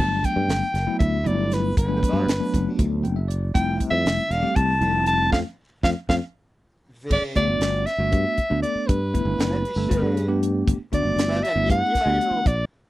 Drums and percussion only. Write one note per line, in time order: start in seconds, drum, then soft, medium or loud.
0.24 kick medium
0.24 closed hi-hat medium
0.49 snare medium
0.49 closed hi-hat medium
0.75 snare soft
0.75 closed hi-hat medium
1.00 kick medium
1.00 closed hi-hat medium
1.26 closed hi-hat medium
1.52 snare soft
1.52 closed hi-hat medium
1.77 kick loud
1.77 closed hi-hat medium
2.03 kick medium
2.03 closed hi-hat medium
2.29 snare medium
2.29 closed hi-hat medium
2.54 kick medium
2.54 closed hi-hat medium
2.79 kick medium
2.79 closed hi-hat medium
3.05 closed hi-hat medium
3.31 closed hi-hat medium
3.55 kick loud
3.55 closed hi-hat medium
3.80 kick medium
3.80 closed hi-hat medium
4.06 snare medium
4.06 closed hi-hat medium
4.31 closed hi-hat medium
4.56 kick medium
4.56 closed hi-hat medium
4.82 closed hi-hat soft
5.06 closed hi-hat medium
5.32 kick medium
5.32 snare medium
5.83 kick medium
5.83 snare medium
6.09 kick medium
6.09 snare medium
7.11 kick medium
7.11 crash medium
7.36 kick medium
7.36 closed hi-hat medium
7.61 snare medium
7.61 closed hi-hat medium
7.87 snare soft
7.87 closed hi-hat soft
8.12 kick medium
8.12 closed hi-hat medium
8.38 kick medium
8.38 closed hi-hat medium
8.63 closed hi-hat medium
8.89 kick loud
8.89 closed hi-hat medium
9.15 kick medium
9.15 closed hi-hat medium
9.40 snare medium
9.40 closed hi-hat medium
9.65 closed hi-hat soft
9.91 kick medium
9.91 closed hi-hat medium
10.17 closed hi-hat medium
10.43 closed hi-hat medium
10.68 kick loud
10.68 closed hi-hat medium
10.93 kick medium
10.93 closed hi-hat medium
11.19 snare medium
11.19 closed hi-hat medium
11.45 closed hi-hat medium
11.70 kick medium
11.70 closed hi-hat medium
11.95 kick medium
11.95 snare soft
11.95 closed hi-hat medium
12.21 closed hi-hat medium
12.46 kick loud
12.46 closed hi-hat medium